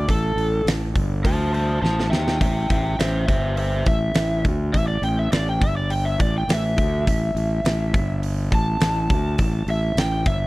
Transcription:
0.08 0.35 A1 medium
0.08 0.66 A4 loud
0.08 kick medium
0.08 open hi-hat medium
0.36 0.63 A1 medium
0.36 open hi-hat medium
0.65 0.92 A1 medium
0.65 snare loud
0.65 open hi-hat medium
0.96 1.23 G1 loud
0.96 kick loud
0.96 open hi-hat medium
1.25 1.79 D2 loud
1.25 1.53 C5 medium
1.25 1.54 A5 medium
1.25 kick loud
1.25 open hi-hat medium
1.54 1.81 C5 medium
1.54 1.82 A5 medium
1.54 open hi-hat medium
1.82 2.09 A1 loud
1.82 2.09 C5 medium
1.82 2.11 A5 medium
1.82 snare medium
2.00 snare medium
2.10 2.39 D#2 medium
2.10 2.38 E5 medium
2.10 2.40 G5 loud
2.10 snare medium
2.28 snare medium
2.41 2.68 A1 medium
2.41 2.68 E5 medium
2.41 2.70 G5 medium
2.41 kick loud
2.41 open hi-hat medium
2.70 2.97 A1 medium
2.70 2.98 E5 medium
2.70 3.00 G5 medium
2.70 kick loud
2.70 open hi-hat medium
2.99 3.26 A1 medium
2.99 3.26 C5 medium
2.99 3.27 E5 medium
2.99 snare loud
2.99 open hi-hat medium
3.28 3.82 G1 medium
3.28 3.55 C5 medium
3.28 3.57 E5 medium
3.28 kick loud
3.28 open hi-hat medium
3.57 3.85 C5 medium
3.57 3.86 E5 medium
3.57 open hi-hat medium
3.86 4.13 A1 medium
3.86 4.44 E5 loud
3.86 kick loud
3.86 open hi-hat medium
4.15 4.42 A1 medium
4.15 snare loud
4.15 open hi-hat medium
4.45 4.72 D2 medium
4.45 kick loud
4.45 open hi-hat medium
4.73 5.01 A1 medium
4.73 4.87 E5 loud
4.73 kick medium
4.73 open hi-hat medium
4.88 5.02 D5 medium
5.02 5.29 A1 medium
5.02 5.17 G5 medium
5.02 open hi-hat medium
5.19 5.32 E5 medium
5.32 5.59 A1 medium
5.32 5.46 D5 medium
5.32 snare loud
5.32 open hi-hat medium
5.49 5.62 G5 medium
5.61 6.16 G1 medium
5.61 5.77 E5 loud
5.61 kick loud
5.61 open hi-hat medium
5.77 5.91 D5 medium
5.90 6.05 G5 medium
5.90 open hi-hat medium
6.05 6.19 E5 medium
6.20 6.47 A1 medium
6.20 6.35 D5 medium
6.20 kick loud
6.20 open hi-hat medium
6.38 6.50 G5 medium
6.48 6.75 A1 medium
6.48 snare loud
6.48 open hi-hat medium
6.53 8.22 E5 loud
6.78 7.05 D2 loud
6.78 kick loud
6.78 open hi-hat medium
7.07 7.34 A1 medium
7.07 kick medium
7.07 open hi-hat medium
7.35 7.62 A1 medium
7.35 open hi-hat medium
7.64 7.92 A1 medium
7.64 snare loud
7.64 open hi-hat medium
7.94 8.48 G1 medium
7.94 kick loud
7.94 open hi-hat medium
8.23 open hi-hat medium
8.52 8.79 A1 loud
8.52 9.66 A5 loud
8.52 kick loud
8.52 open hi-hat medium
8.80 9.08 A1 medium
8.80 snare loud
8.80 open hi-hat medium
9.10 9.37 D2 loud
9.10 kick loud
9.10 open hi-hat medium
9.38 9.66 A1 medium
9.38 kick medium
9.38 open hi-hat medium
9.67 9.95 A1 medium
9.67 9.98 E5 medium
9.67 open hi-hat medium
9.95 10.24 A1 medium
9.95 10.27 G5 medium
9.95 snare loud
9.95 open hi-hat medium
10.26 10.46 G1 loud
10.26 10.46 E5 medium
10.26 kick loud
10.26 open hi-hat medium

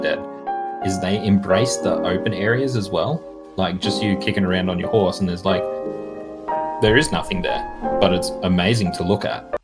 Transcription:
0.00 1.81 A#2 medium
0.00 1.83 F3 soft
0.00 1.83 G#3 soft
0.00 1.84 C#4 medium
0.00 1.45 C#5 medium
0.00 0.80 F5 medium
0.00 0.51 G#5 medium
0.47 0.79 G5 medium
0.82 1.50 F5 medium
1.50 3.48 G4 medium
1.50 3.48 A#4 medium
1.50 3.48 C#5 medium
1.80 3.83 D#2 medium
1.80 3.82 D#3 medium
1.87 3.83 G3 soft
1.87 3.89 C#4 medium
3.83 7.84 G#2 medium
3.83 5.81 D#3 soft
3.83 7.85 G3 medium
3.83 7.86 C4 medium
4.83 5.52 D5 medium
5.48 7.46 G4 medium
5.48 7.47 C5 medium
5.48 6.50 D#5 medium
5.82 7.84 D#3 soft
5.82 7.86 G#3 soft
6.48 7.82 D#5 medium
6.48 7.82 G5 medium
6.48 7.46 A#5 medium
7.48 7.82 G#5 medium
7.81 9.57 D2 soft
7.81 9.57 D3 soft
7.81 9.57 C5 medium
7.81 8.90 G5 medium
7.89 9.57 F3 soft
7.89 9.57 C4 medium
8.86 9.50 F5 medium
9.53 9.57 D5 medium

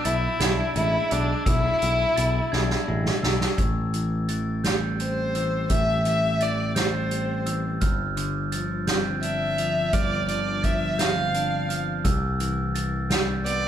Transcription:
0.00 1.11 B2 medium
0.00 0.41 B3 medium
0.04 0.27 B1 medium
0.04 0.76 E4 medium
0.04 1.82 E4 medium
0.04 0.40 A6 medium
0.04 closed hi-hat medium
0.40 0.61 B1 medium
0.40 1.10 D4 medium
0.40 1.11 G#6 medium
0.40 snare medium
0.40 closed hi-hat medium
0.76 0.97 A1 medium
0.76 2.53 G#3 medium
0.76 1.14 E4 medium
0.76 closed hi-hat soft
1.10 1.33 B1 medium
1.10 2.51 D4 soft
1.10 1.47 D4 medium
1.10 1.44 E6 medium
1.10 closed hi-hat medium
1.46 1.68 B1 medium
1.46 3.23 B2 medium
1.46 2.85 E4 medium
1.46 2.17 E6 medium
1.46 kick medium
1.46 closed hi-hat medium
1.82 2.04 B1 medium
1.82 closed hi-hat soft
2.16 2.39 B1 medium
2.16 3.58 E4 medium
2.16 2.52 A6 medium
2.16 closed hi-hat medium
2.52 2.74 B1 medium
2.52 3.23 D4 medium
2.52 3.23 G#6 medium
2.52 snare soft
2.70 snare soft
2.88 3.10 A1 medium
2.88 3.58 G#3 medium
3.05 snare medium
3.23 3.45 B1 medium
3.23 3.59 D4 medium
3.23 3.56 E6 medium
3.23 snare medium
3.41 snare medium
3.58 5.66 A1 medium
3.58 5.35 A2 medium
3.58 kick medium
3.58 closed hi-hat medium
3.94 4.29 E3 soft
3.94 closed hi-hat soft
4.29 5.34 E3 soft
4.29 4.64 A6 medium
4.29 closed hi-hat soft
4.64 6.76 G3 soft
4.64 5.35 G6 medium
4.64 snare medium
4.64 closed hi-hat medium
5.00 7.12 C4 soft
5.00 5.67 C5 medium
5.00 closed hi-hat soft
5.35 6.05 E3 soft
5.35 5.69 E6 soft
5.35 closed hi-hat soft
5.70 7.78 A1 medium
5.70 7.47 A2 medium
5.70 6.04 E5 medium
5.70 6.41 E6 medium
5.70 kick medium
5.70 closed hi-hat medium
6.05 6.41 E3 soft
6.05 6.44 E5 medium
6.05 closed hi-hat soft
6.40 7.46 E3 soft
6.40 6.77 D5 medium
6.40 6.76 A6 medium
6.40 closed hi-hat medium
6.75 8.56 G3 medium
6.75 7.53 C5 medium
6.75 7.46 G6 medium
6.75 snare medium
6.75 closed hi-hat medium
7.11 8.20 C4 medium
7.11 closed hi-hat soft
7.46 7.82 E3 soft
7.46 7.82 E6 medium
7.46 closed hi-hat soft
7.81 9.90 G1 medium
7.81 9.59 G2 medium
7.81 8.52 F6 medium
7.81 kick medium
7.81 closed hi-hat medium
8.17 9.93 D3 soft
8.17 closed hi-hat soft
8.52 9.58 F3 soft
8.52 8.88 A6 medium
8.52 closed hi-hat soft
8.87 11.00 C4 medium
8.87 9.58 G6 medium
8.87 snare medium
8.87 closed hi-hat medium
9.22 11.00 D4 medium
9.22 9.95 E5 medium
9.22 closed hi-hat soft
9.58 10.64 F3 soft
9.58 9.93 F7 medium
9.58 closed hi-hat soft
9.93 12.02 G1 medium
9.93 11.70 G2 medium
9.93 10.28 D5 medium
9.93 10.64 F6 medium
9.93 kick medium
9.93 closed hi-hat medium
10.28 12.05 D3 medium
10.28 10.67 D5 medium
10.28 closed hi-hat soft
10.63 11.69 F3 soft
10.63 11.01 E5 medium
10.63 10.99 A6 medium
10.63 kick medium
10.63 closed hi-hat soft
10.99 13.09 C4 soft
10.99 11.79 F5 medium
10.99 11.70 G6 medium
10.99 snare medium
10.99 closed hi-hat medium
11.34 12.06 D4 medium
11.34 closed hi-hat soft
11.69 12.05 F3 soft
11.69 12.05 F6 medium
11.69 closed hi-hat soft
12.04 13.68 C2 medium
12.04 13.68 C3 medium
12.04 12.75 E6 medium
12.04 kick medium
12.04 closed hi-hat medium
12.40 12.75 E3 medium
12.40 closed hi-hat soft
12.75 13.68 E3 soft
12.75 13.11 A6 medium
12.75 closed hi-hat medium
13.10 13.68 G3 soft
13.10 13.68 G6 medium
13.10 snare medium
13.10 closed hi-hat medium
13.46 13.68 B3 soft
13.46 13.68 D5 medium
13.46 closed hi-hat soft

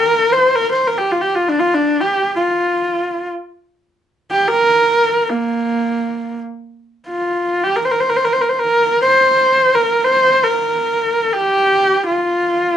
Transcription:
0.00 0.34 A#4 medium
0.32 0.57 C5 medium
0.55 0.71 A#4 medium
0.72 0.89 C5 medium
0.87 1.00 A#4 medium
0.98 1.13 G4 medium
1.11 1.23 F4 medium
1.21 1.37 G4 medium
1.35 1.50 F4 medium
1.48 1.61 D4 medium
1.60 1.76 F4 medium
1.74 2.02 D4 medium
2.00 2.34 G4 medium
2.36 3.28 F4 medium
4.31 4.49 G4 medium
4.48 5.31 A#4 medium
5.30 6.39 A#3 medium
7.08 7.65 F4 medium
7.64 7.78 G4 medium
7.76 7.87 A#4 medium
7.85 7.93 C5 medium
7.91 8.02 A#4 medium
8.00 8.11 C5 medium
8.10 8.18 A#4 medium
8.16 8.26 C5 medium
8.25 8.34 A#4 medium
8.33 8.43 C5 medium
8.41 8.50 A#4 medium
8.49 8.61 C5 medium
8.59 9.01 A#4 medium
9.02 9.76 C5 medium
9.75 10.06 A#4 medium
10.04 10.45 C5 medium
10.43 11.35 A#4 medium
11.33 12.07 G4 medium
12.08 12.77 F4 medium

